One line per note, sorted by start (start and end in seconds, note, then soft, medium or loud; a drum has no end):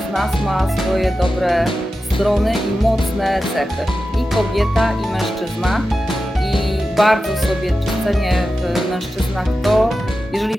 0.00 1.19 E3 medium
0.00 0.19 G#3 medium
0.00 1.21 G#3 medium
0.00 0.19 C#4 medium
0.00 1.19 C#4 medium
0.00 0.19 E4 medium
0.00 0.20 G#4 medium
0.00 1.21 G#4 medium
0.00 0.20 C#5 medium
0.00 0.16 E5 medium
0.00 muted upright bass stroke soft
0.15 0.30 C#2 medium
0.15 0.34 F#5 loud
0.15 snare soft
0.15 ride medium
0.15 tambourine medium
0.33 0.55 C#3 loud
0.33 0.70 G#5 loud
0.33 kick loud
0.33 snare loud
0.33 ride medium
0.33 tambourine medium
0.59 0.74 G#1 medium
0.59 1.11 G#3 medium
0.59 1.11 C#4 medium
0.59 1.11 E4 medium
0.59 1.12 G#4 medium
0.59 1.12 E5 medium
0.59 kick loud
0.59 ride medium
0.59 tambourine soft
0.69 1.06 E5 loud
0.77 1.00 A1 loud
0.77 0.96 E4 medium
0.77 0.96 G#4 medium
0.77 0.96 C#5 medium
0.77 0.96 E5 medium
0.77 snare loud
0.77 clap medium
0.77 ride medium
0.77 tambourine medium
1.04 1.18 A#1 loud
1.04 2.78 F#5 medium
1.04 kick loud
1.04 ride medium
1.04 tambourine medium
1.21 1.50 B1 loud
1.21 2.97 D#3 medium
1.21 2.98 F#3 medium
1.21 1.96 B3 medium
1.21 4.73 B3 medium
1.21 1.96 D#4 medium
1.21 2.97 F#4 medium
1.21 1.96 F#4 medium
1.21 1.96 B4 medium
1.21 1.97 D#5 medium
1.21 kick loud
1.21 snare loud
1.21 ride medium
1.21 tambourine soft
1.49 ride medium
1.49 tambourine soft
1.58 1.65 A1 loud
1.66 1.84 D#4 medium
1.66 1.84 F#4 loud
1.66 1.84 B4 loud
1.66 1.85 D#5 loud
1.66 snare loud
1.66 clap medium
1.66 ride medium
1.66 tambourine medium
1.80 muted upright bass stroke medium
1.93 2.07 B1 medium
1.93 ride medium
1.93 tambourine medium
2.10 2.32 B2 loud
2.10 kick loud
2.10 snare loud
2.10 ride medium
2.10 tambourine medium
2.36 2.51 F#2 medium
2.36 2.88 B3 medium
2.36 2.88 D#4 medium
2.36 2.88 F#4 medium
2.36 2.88 B4 medium
2.36 2.88 D#5 loud
2.36 kick loud
2.36 ride medium
2.36 tambourine soft
2.53 2.73 D#4 medium
2.53 2.73 F#4 medium
2.53 2.73 B4 medium
2.53 2.73 D#5 medium
2.53 muted upright bass stroke soft
2.53 snare loud
2.53 clap medium
2.53 ride medium
2.53 tambourine loud
2.69 2.80 B1 medium
2.80 2.95 B2 loud
2.80 kick loud
2.80 ride medium
2.80 tambourine medium
2.98 3.27 E2 loud
2.98 8.27 E3 medium
2.98 4.75 G#3 medium
2.98 3.73 B3 medium
2.98 3.73 E4 medium
2.98 3.73 G#4 medium
2.98 4.75 G#4 medium
2.98 3.74 B4 medium
2.98 3.74 E5 medium
2.98 kick loud
2.98 snare loud
2.98 ride medium
2.98 tambourine soft
3.26 ride medium
3.26 tambourine soft
3.35 3.42 D#2 medium
3.42 3.62 E4 medium
3.42 3.62 G#4 medium
3.42 3.62 B4 loud
3.42 3.62 E5 medium
3.42 snare loud
3.42 clap medium
3.42 ride medium
3.42 tambourine medium
3.58 muted upright bass stroke soft
3.69 3.85 E2 medium
3.69 3.86 G#5 medium
3.69 snare soft
3.69 ride medium
3.69 tambourine medium
3.87 4.09 E3 loud
3.87 4.31 B5 medium
3.87 kick loud
3.87 snare loud
3.87 ride medium
3.87 tambourine medium
4.12 4.28 B1 medium
4.12 4.64 B3 medium
4.12 4.65 E4 medium
4.12 4.65 G#4 medium
4.12 4.65 B4 medium
4.12 4.66 E5 medium
4.12 kick loud
4.12 ride medium
4.12 tambourine soft
4.31 4.53 G1 loud
4.31 4.50 E4 medium
4.31 4.50 G#4 loud
4.31 4.50 B4 loud
4.31 4.50 E5 loud
4.31 4.60 B5 loud
4.31 snare loud
4.31 clap loud
4.31 ride medium
4.31 tambourine loud
4.58 4.72 G#1 loud
4.58 4.76 C#6 loud
4.58 kick loud
4.58 ride medium
4.58 tambourine medium
4.75 5.05 A1 loud
4.75 6.51 A3 medium
4.75 5.50 C#4 medium
4.75 6.51 C#4 medium
4.75 5.50 E4 medium
4.75 6.51 A4 medium
4.75 5.50 A4 medium
4.75 5.50 C#5 medium
4.75 5.51 E5 medium
4.75 5.01 B5 loud
4.75 kick loud
4.75 snare loud
4.75 ride medium
4.75 tambourine soft
5.03 5.20 A5 medium
5.03 ride medium
5.03 tambourine soft
5.12 5.19 G#1 loud
5.20 5.38 E4 medium
5.20 5.39 A4 loud
5.20 5.39 C#5 loud
5.20 5.39 E5 loud
5.20 5.63 G#5 medium
5.20 snare loud
5.20 clap medium
5.20 ride medium
5.20 tambourine medium
5.34 muted upright bass stroke soft
5.47 5.61 A1 medium
5.47 snare soft
5.47 ride medium
5.47 tambourine medium
5.64 5.86 A2 loud
5.64 kick loud
5.64 snare loud
5.64 ride medium
5.64 tambourine medium
5.90 6.05 E2 medium
5.90 6.43 C#4 medium
5.90 6.43 E4 medium
5.90 6.43 A4 medium
5.90 6.43 C#5 medium
5.90 6.44 E5 medium
5.90 6.33 G#5 loud
5.90 kick medium
5.90 ride medium
5.90 tambourine soft
6.07 6.31 B1 loud
6.07 6.27 E4 medium
6.07 6.28 A4 medium
6.07 6.28 C#5 medium
6.07 snare loud
6.07 clap loud
6.07 ride medium
6.07 tambourine loud
6.11 6.28 E5 medium
6.35 6.50 C2 loud
6.35 6.77 F#5 loud
6.35 kick loud
6.35 ride medium
6.35 tambourine medium
6.52 6.82 C#2 loud
6.52 8.29 G#3 medium
6.52 7.27 C#4 medium
6.52 8.29 C#4 medium
6.52 7.27 E4 medium
6.52 8.29 G#4 medium
6.52 7.28 G#4 medium
6.52 7.28 C#5 medium
6.52 7.28 E5 medium
6.52 kick loud
6.52 snare loud
6.52 ride medium
6.79 7.21 E5 medium
6.79 ride medium
6.79 tambourine soft
6.90 6.96 B1 loud
6.98 7.16 E4 loud
6.98 7.16 G#4 medium
6.98 7.16 C#5 loud
6.98 7.16 E5 loud
6.98 snare loud
6.98 clap medium
6.98 ride medium
6.98 tambourine medium
7.12 muted upright bass stroke soft
7.24 7.39 C#2 medium
7.24 7.37 D#5 medium
7.24 snare soft
7.24 ride medium
7.24 tambourine medium
7.37 7.42 C5 medium
7.42 7.64 C#3 loud
7.42 8.16 C#5 loud
7.42 kick loud
7.42 snare loud
7.42 ride medium
7.42 tambourine medium
7.68 7.83 G#1 medium
7.68 8.20 C#4 medium
7.68 8.21 E4 medium
7.68 8.21 G#4 medium
7.68 8.21 C#5 medium
7.68 8.21 E5 medium
7.68 kick loud
7.68 ride medium
7.86 8.08 A1 loud
7.86 8.05 E4 medium
7.86 8.05 G#4 medium
7.86 8.05 C#5 medium
7.86 8.05 E5 medium
7.86 snare loud
7.86 clap loud
7.86 ride medium
7.86 tambourine medium
8.13 8.27 A#1 loud
8.13 9.61 D#5 medium
8.13 kick loud
8.13 ride medium
8.13 tambourine medium
8.31 8.60 B1 loud
8.31 10.08 D#3 medium
8.31 10.08 F#3 medium
8.31 9.06 B3 medium
8.31 10.08 B3 medium
8.31 9.06 D#4 medium
8.31 9.06 F#4 medium
8.31 10.08 F#4 medium
8.31 9.06 B4 medium
8.31 9.06 D#5 medium
8.31 kick loud
8.31 snare loud
8.31 ride medium
8.57 ride medium
8.57 tambourine soft
8.66 8.73 A1 medium
8.76 8.93 D#4 medium
8.76 8.94 F#4 loud
8.76 8.94 B4 loud
8.76 8.94 D#5 medium
8.76 snare loud
8.76 clap loud
8.76 ride medium
8.76 tambourine medium
8.89 muted upright bass stroke soft
9.01 9.16 B1 medium
9.01 snare soft
9.01 ride medium
9.01 tambourine medium
9.18 9.41 B2 medium
9.18 kick loud
9.18 snare loud
9.18 ride medium
9.18 tambourine medium
9.45 9.60 F#1 medium
9.45 9.97 B3 medium
9.45 9.98 D#4 medium
9.45 9.98 F#4 medium
9.45 9.98 B4 medium
9.45 9.98 D#5 medium
9.45 kick medium
9.45 ride medium
9.64 9.86 G1 loud
9.64 9.82 D#4 medium
9.64 9.82 F#4 medium
9.64 9.82 B4 medium
9.64 9.83 D#5 medium
9.64 snare medium
9.64 clap medium
9.64 tambourine medium
9.90 10.06 G#1 medium
9.90 10.09 B4 medium
9.90 mid tom medium
9.90 tambourine medium
10.00 floor tom medium
10.06 10.44 A1 medium
10.06 10.55 C#4 medium
10.06 10.55 E4 medium
10.06 10.55 A4 medium
10.06 10.33 C#5 medium
10.06 10.55 C#5 medium
10.06 kick loud
10.06 snare loud
10.06 closed hi-hat medium
10.06 tambourine soft
10.34 10.55 A5 loud
10.34 closed hi-hat medium
10.34 tambourine soft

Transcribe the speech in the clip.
z nas ma swoje dobre strony i mocne cechy. I kobieta, i mężczyzna. I bardzo sobie cenię w mężczyznach to, jeżeli